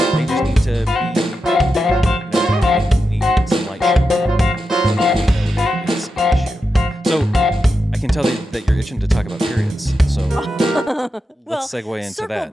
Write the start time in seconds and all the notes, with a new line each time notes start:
Already playing: G3 F4 C5
0.13 D#3, muted clean electric guitar stroke, snare, muted conga
0.27 C#4 G4 C5, closed hi-hat, high conga, low conga
0.42 G1, muted clean electric guitar stroke, snare
0.56 G#1, kick, closed hi-hat
0.73 snare
0.86 F#4 C5 F#5, closed hi-hat
1.02 high conga
1.15 muted clean electric guitar stroke, snare, closed hi-hat
1.33 muted clean electric guitar stroke
1.43 F#3 F4 F#4 C5, muted fretless electric bass stroke, closed hi-hat
1.47 C5 F5
1.60 C2, muted clean electric guitar stroke, kick, snare, high conga, low conga
1.74 F#4 C5 F5, muted fretless electric bass stroke, closed hi-hat
1.89 G#1 F#3 F4 C5, muted clean electric guitar stroke, muted conga
2.03 F#4 C5 F5, kick, closed hi-hat, high conga
2.21 muted clean electric guitar stroke
2.32 F#3 F4 C5, snare, closed hi-hat
2.48 G#2, muted clean electric guitar stroke, muted conga
2.61 F#4 C5 F5, kick, closed hi-hat, high conga, low conga
2.78 G1, muted clean electric guitar stroke, snare
2.91 G#1, kick, closed hi-hat, muted conga, low conga
3.08 muted conga
3.21 F#4 C5 F#5, closed hi-hat
3.37 kick, high conga
3.50 muted clean electric guitar stroke, snare, closed hi-hat
3.67 muted clean electric guitar stroke, muted conga
3.80 F#3 F4 F#4 C5 F5, muted fretless electric bass stroke, snare, closed hi-hat
3.96 C2, muted clean electric guitar stroke, kick, high conga, low conga
4.10 F#4 C5 F5, muted fretless electric bass stroke, closed hi-hat
4.25 G#1 F#3 F4 C5, muted clean electric guitar stroke, muted conga
4.39 F#4 C5 F5, kick, closed hi-hat, high conga
4.56 muted clean electric guitar stroke, snare
4.69 F#3 F4 C5, snare
4.84 G#2, muted clean electric guitar stroke, snare, muted conga
4.97 F#4 C5 F5, snare, high conga, low conga
5.14 G1, muted clean electric guitar stroke, snare
5.28 G#1, kick, crash, muted conga
5.45 snare
5.57 F#4 C5 F#5, closed hi-hat
5.73 high conga
5.86 muted clean electric guitar stroke, snare, closed hi-hat, muted conga
6.03 muted clean electric guitar stroke
6.16 F#4 C5 F5, muted fretless electric bass stroke, closed hi-hat
6.32 C2, muted clean electric guitar stroke, kick, high conga, low conga
6.46 muted fretless electric bass stroke, muted clean electric guitar stroke, closed hi-hat, muted conga
6.62 G#1
6.75 F#4 C5 F5, kick, closed hi-hat, high conga
6.91 muted clean electric guitar stroke
7.05 snare, closed hi-hat
7.21 G#2, muted clean electric guitar stroke
7.34 F#4 C5 F5, kick, closed hi-hat, high conga, low conga
7.50 G1, muted clean electric guitar stroke, snare
7.64 G#1, kick, closed hi-hat, muted conga
7.94 closed hi-hat
8.09 kick, high conga
8.23 snare, closed hi-hat
8.39 muted conga
8.53 muted fretless electric bass stroke, snare, closed hi-hat
8.68 C2, kick, high conga, low conga
8.82 muted fretless electric bass stroke, closed hi-hat, muted conga
8.97 G#1, muted conga
9.11 kick, closed hi-hat, high conga
9.27 snare
9.39 snare, closed hi-hat, muted conga
9.56 G#2, snare
9.70 closed hi-hat, high conga, low conga
9.85 C2, snare
10.00 C#2, kick, closed hi-hat, muted conga
10.15 snare, muted conga
10.29 A#3 G4 A#4, closed hi-hat
10.44 G#3 F4 B4, high conga
10.57 A#3 G4 A#4, snare, closed hi-hat